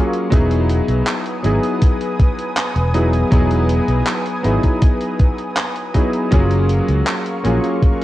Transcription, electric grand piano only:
Already playing: F#3 A#3 C#4 F4 G#4
0.30 F#3 B3 D#4 E4 G#4
1.43 F#3 B3 D#4 E4 G#4
2.94 F#3 B3 D#4 E4 G#4
3.31 F#3 B3 D#4 E4 G#4
4.43 F#3 B3 D#4 E4 G#4
5.94 F#3 B3 D#4 E4 G#4
6.31 F#3 A#3 C#4 F4 G#4
7.44 F#3 A#3 C#4 F4 G#4

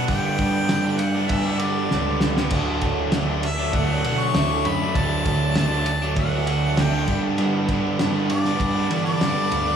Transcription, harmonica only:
0.07 G5
0.98 F#5
1.28 E5
1.59 D5
3.45 E5
3.75 F#5
4.20 C#6
4.66 B5
4.97 A5
5.58 A5
6.19 F#5
6.80 G5
8.31 D5
9.05 D5

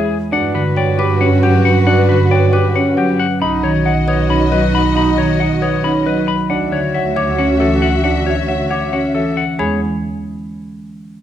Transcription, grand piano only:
0.32 D4
0.77 C#5
0.99 G4
1.21 C#4
1.87 D4
2.31 C#5
2.53 G4
2.75 C#4
3.42 D#4
3.86 D#5
4.08 B4
4.30 C#4
4.96 D#4
5.40 D#5
5.62 B4
5.84 C#4
6.50 D4
6.94 C#5
7.16 F#4
7.38 C#4
8.04 D4
8.49 C#5
8.70 F#4
8.93 C#4
9.59 G#4

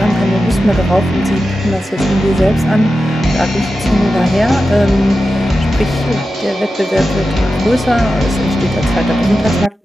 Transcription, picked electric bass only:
Already playing: A#1
0.50 C1
0.73 F1
1.14 C1
1.36 C1
2.00 G1
2.38 D#1
3.23 C1
3.64 C1
3.86 A#1
4.26 C1
4.48 F1
4.88 C1
5.50 D#1
5.73 C#1
6.97 G#1
7.37 F#1
7.60 C1
7.98 G#1
8.21 C1
8.61 C1
8.83 A#1
9.23 C1
9.46 F1

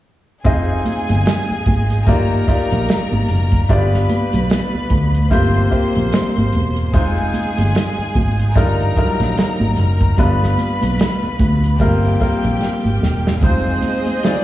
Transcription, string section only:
0.44 G#4 G#5
2.06 A#4 A#5
3.69 B4 B5
5.31 C5 C6
6.93 G#4 G#5
8.56 A#4 A#5
10.18 B4 B5
11.80 G4 G5
13.42 C4 G#4 D#5

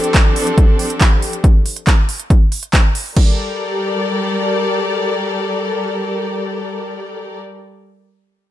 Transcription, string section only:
Already playing: F3 C4 D4 G4 A4
3.17 G3 G4 A4 A#4 D5

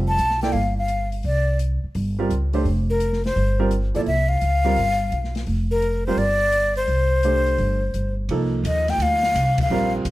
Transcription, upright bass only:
Already playing: F1
0.18 B1
0.53 G1
1.24 C2
1.84 muted upright bass stroke
1.95 G1
2.30 C#2
2.65 F1
3.36 G1
3.95 A#1
4.06 C2
4.42 C#2
4.77 G1
5.12 B1
5.47 F1
6.17 G1
6.88 C2
7.59 G1
7.94 G1
8.29 C2
8.64 D#2
8.98 D2
9.34 C2
9.70 A#1
10.05 A1

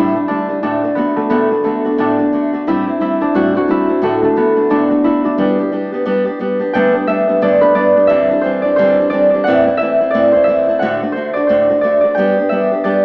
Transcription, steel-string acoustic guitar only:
Already playing: D2 A2 D3 G3 A3 D4
0.15 D3 G3 A3 D4
0.28 D3 G3 A3 D4
0.48 D3 G3 A3 D4
0.63 D2 A2 D3 A3 D4 F#4
0.83 D3 A3 D4 F#4
0.97 D3 A3 D4 F#4
1.16 D3 A3 D4 F#4
1.30 D2 A2 D3 A3 D4 F#4
1.51 D3 A3 D4 F#4
1.64 D3 A3 D4 F#4
1.85 D3 A3 D4 F#4
1.97 D2 A2 D3 A3 D4 F#4
2.18 D3 A3 D4 F#4
2.32 D3 A3 D4 F#4
2.53 D3 A3 D4 F#4
2.67 A2 G3 A3 C4 E4
2.87 A3 C4 E4
3.00 G3 A3 C4 E4
3.21 A3 C4 E4
3.35 A2 G3 A3 C4 E4
3.55 A3 C4 E4
3.68 G3 A3 C4 E4
3.88 A3 C4 E4
4.02 D2 A2 D3 A3 D4 F#4
4.22 D3 A3 D4 F#4
4.36 D3 A3 D4 F#4
4.55 D3 A3 D4 F#4
4.70 D2 A2 D3 A3 D4 F#4
4.90 D3 A3 D4 F#4
5.04 D3 A3 D4 F#4
5.24 D3 A3 D4 F#4
5.38 G3 B3 D4 G4
5.58 B3 D4 G4
5.72 G3 B3 D4 G4
5.92 B3 D4 G4
6.05 G3 B3 D4 G4
6.25 B3 D4 G4
6.39 G3 B3 D4 G4
6.60 B3 D4 G4
6.74 G2 D3 G3 A3 B3 D4
6.94 G3 A3 B3 D4
7.07 G3 A3 B3 D4
7.27 G3 A3 B3 D4
7.41 G2 D3 G3 A3 B3 D4
7.61 G3 A3 B3 D4
7.74 G3 A3 B3 D4
7.96 G3 A3 B3 D4
8.09 G2 D3 E3 G3 C4 D4
8.30 E3 G3 C4 D4
8.44 E3 G3 C4 D4
8.64 E3 G3 C4 D4
8.78 G2 D3 E3 G3 C4 D4
8.99 E3 G3 C4 D4
9.12 E3 G3 C4 D4
9.34 E3 G3 C4 D4
9.47 A2 E3 A3 C4 E4
9.67 A3 C4 E4
9.80 E3 A3 C4 E4
10.00 A3 C4 E4
10.14 A2 E3 A3 C4 E4
10.34 A3 C4 E4
10.47 E3 A3 C4 E4
10.68 A3 C4 E4
10.81 D2 A2 D3 A3 D4 F#4
11.02 D3 A3 D4 F#4
11.16 D3 A3 D4 F#4
11.36 D3 A3 D4 F#4
11.49 D2 A2 D3 A3 D4 F#4
11.69 D3 A3 D4 F#4
11.83 D3 A3 D4 F#4
12.03 D3 A3 D4 F#4
12.18 G3 B3 D4 G4
12.37 B3 D4 G4
12.51 G3 B3 D4 G4
12.72 B3 D4 G4
12.84 G3 B3 D4 G4

